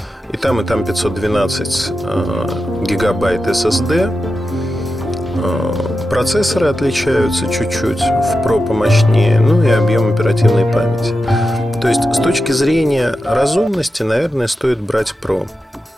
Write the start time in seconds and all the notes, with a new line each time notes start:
0.44 F2
0.73 F4
1.02 A3
1.30 C3
1.59 A3
1.86 F4
2.14 F2
2.42 F4
2.67 A#3
2.94 F3
3.20 A#3
3.45 F4
3.70 F2
3.97 F4
4.24 A3
4.51 C3
4.78 A3
5.05 F4
5.34 F2
5.61 C4
5.90 A3
6.20 C3
6.51 A3
6.84 F4
7.13 F2 A4
7.44 F4 C5
7.74 A3
8.01 C3 F5
8.28 A3 E5
8.57 F4
8.84 A2 D5
9.12 F4
9.40 A3
9.65 F3 C5
9.93 A3
10.20 F4
10.42 A#2
10.46 A#4
10.73 A3 D5
11.02 F4
11.28 A#2 G5
11.59 A#3
11.85 C#4 F4 F5
12.13 C3 G3 C4 E5
12.17 E4
13.26 F5
13.40 E5
13.57 D5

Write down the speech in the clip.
И там, и там 512 э, гигабайт SSD. Э, процессоры отличаются чуть-чуть, в Pro помощнее, ну и объем оперативной памяти. То есть, с точки зрения разумности, наверное, стоит брать Pro.